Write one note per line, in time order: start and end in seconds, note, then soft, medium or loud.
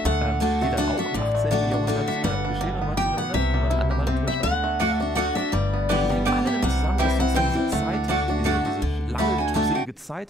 0.04 0.90 D2 medium
0.04 0.39 D3 loud
0.04 0.58 A3 medium
0.04 0.74 F#5 loud
0.40 0.60 D3 medium
0.40 0.61 A3 medium
0.40 0.61 D4 loud
0.40 0.78 D4 medium
0.40 0.60 F#4 medium
0.61 1.11 A3 medium
0.61 0.78 D4 medium
0.61 0.77 F#4 medium
0.77 0.97 D3 medium
0.77 0.97 A3 medium
0.77 0.98 D4 medium
0.77 0.98 D4 loud
0.77 0.96 F#4 loud
0.77 0.98 F#5 loud
0.97 1.48 D4 medium
0.97 1.15 D4 soft
0.97 1.13 F#4 medium
0.97 1.14 E5 medium
1.14 1.99 A1 medium
1.14 1.85 A2 medium
1.14 1.67 D3 medium
1.14 1.67 D5 medium
1.35 1.84 A3 medium
1.51 1.70 D3 medium
1.51 1.71 A3 medium
1.51 1.70 D4 medium
1.51 1.71 D4 loud
1.51 1.70 F#4 medium
1.71 1.87 D4 medium
1.71 1.88 D4 medium
1.71 1.87 F#4 medium
1.87 2.22 D3 loud
1.87 2.23 A3 medium
1.87 2.07 D4 medium
1.87 2.23 D4 loud
1.87 2.23 F#4 loud
2.08 2.24 D4 medium
2.08 2.23 E5 medium
2.24 3.09 G1 loud
2.24 2.94 G2 loud
2.24 2.60 G3 medium
2.24 2.97 F#5 loud
2.45 2.94 D4 medium
2.61 2.96 A2 medium
2.61 3.14 G3 medium
2.81 3.16 B3 medium
2.97 3.32 B2 medium
2.97 3.34 G4 medium
2.97 3.16 G5 loud
3.17 3.34 B3 medium
3.17 3.34 F#5 loud
3.33 4.19 C2 medium
3.33 4.04 C3 loud
3.33 3.87 E3 medium
3.33 3.87 E5 loud
3.54 4.04 G3 medium
3.70 4.05 B2 medium
3.70 4.23 E4 medium
3.91 4.40 G4 medium
4.07 4.42 C3 medium
4.07 4.43 C4 medium
4.27 4.43 E4 medium
4.27 4.42 E5 loud
4.43 5.29 D2 medium
4.43 4.78 D3 medium
4.43 4.96 D3 medium
4.43 4.94 F#5 loud
4.64 5.13 A3 medium
4.79 4.99 D3 medium
4.79 4.90 A3 medium
4.79 5.00 A3 medium
4.79 4.99 D4 medium
4.79 5.00 D4 medium
4.79 4.90 F#4 loud
4.79 4.99 F#4 medium
4.79 4.90 D5 loud
4.79 4.90 F#5 loud
4.94 5.12 E5 loud
5.00 5.16 D4 medium
5.00 5.17 D4 medium
5.00 5.16 F#4 medium
5.15 5.36 D3 medium
5.15 5.26 A3 medium
5.15 5.36 A3 medium
5.15 5.35 D4 medium
5.15 5.37 D4 medium
5.15 5.26 F#4 loud
5.15 5.35 F#4 loud
5.15 5.26 D5 medium
5.15 5.35 F#5 loud
5.15 5.27 F#5 loud
5.35 5.53 D4 medium
5.35 5.52 F#4 medium
5.35 5.51 E5 loud
5.52 6.38 G1 medium
5.52 6.23 G2 loud
5.52 6.06 G3 medium
5.52 6.05 D5 medium
5.74 6.23 B3 medium
5.89 6.09 D3 medium
5.89 6.09 G3 medium
5.89 5.99 B3 medium
5.89 6.10 B3 medium
5.89 6.25 D4 medium
5.89 5.99 G4 loud
5.89 6.08 G4 loud
5.89 6.00 D5 loud
5.89 6.00 G5 loud
6.09 6.60 G3 medium
6.09 6.26 B3 medium
6.09 6.25 G4 medium
6.25 6.45 D3 loud
6.25 6.46 G3 medium
6.25 6.36 B3 loud
6.25 6.46 B3 loud
6.25 6.63 D4 medium
6.25 6.36 G4 loud
6.25 6.44 G4 loud
6.25 6.36 D5 medium
6.25 6.36 G5 loud
6.46 6.63 B3 medium
6.46 6.62 G4 medium
6.46 6.63 G4 medium
6.46 6.63 E5 medium
6.62 7.48 C2 medium
6.62 7.32 C3 loud
6.62 7.15 G3 medium
6.62 6.99 F#5 loud
6.98 7.18 E3 medium
6.98 7.19 G3 medium
6.98 7.09 C4 medium
6.98 7.19 C4 medium
6.98 7.09 E4 medium
6.98 7.17 E4 loud
6.98 7.52 G4 medium
6.98 7.09 C5 medium
6.98 7.20 E5 loud
6.98 7.09 G5 loud
7.18 7.35 C4 medium
7.18 7.35 E4 medium
7.18 7.69 E4 medium
7.18 7.36 F#5 loud
7.34 7.55 E3 medium
7.34 7.55 G3 loud
7.34 7.45 C4 loud
7.34 7.55 C4 loud
7.34 7.73 C4 medium
7.34 7.46 E4 medium
7.34 7.54 E4 loud
7.34 7.46 C5 loud
7.34 7.70 G5 loud
7.34 7.46 G5 loud
7.55 7.72 G3 medium
7.55 7.72 C4 medium
7.55 7.71 E4 medium
7.72 8.58 D2 medium
7.72 8.07 D3 loud
7.72 8.25 A3 medium
7.72 8.62 F#5 loud
7.93 8.08 D4 medium
8.08 8.28 D3 medium
8.08 8.18 A3 medium
8.08 8.29 A3 medium
8.08 8.28 D4 medium
8.08 8.29 D4 medium
8.08 8.19 F#4 medium
8.08 8.27 F#4 medium
8.08 8.19 D5 loud
8.08 8.19 F#5 loud
8.28 8.45 D4 medium
8.28 8.44 F#4 medium
8.44 8.64 D3 medium
8.44 8.65 A3 medium
8.44 8.55 A3 medium
8.44 8.65 D4 loud
8.44 8.82 D4 medium
8.44 8.55 F#4 medium
8.44 8.64 F#4 loud
8.44 8.56 D5 medium
8.44 8.56 F#5 medium
8.65 8.82 A3 medium
8.65 8.82 D4 medium
8.65 8.81 F#4 medium
8.82 9.67 D2 medium
8.82 9.17 D3 medium
9.18 9.38 D3 medium
9.18 9.38 A3 medium
9.18 9.28 A3 medium
9.18 9.39 D4 medium
9.18 9.22 D4 medium
9.18 9.37 F#4 medium
9.18 9.38 B5 medium
9.38 9.55 D4 medium
9.38 9.54 F#4 medium
9.38 9.54 G#5 medium
9.54 9.74 D3 medium
9.54 9.75 A3 medium
9.54 9.65 A3 medium
9.54 9.75 D4 loud
9.54 9.58 D4 medium
9.54 9.74 F#4 loud
9.54 9.74 A5 medium
9.75 9.86 D4 medium
9.75 9.86 F#4 medium
9.75 9.86 G5 medium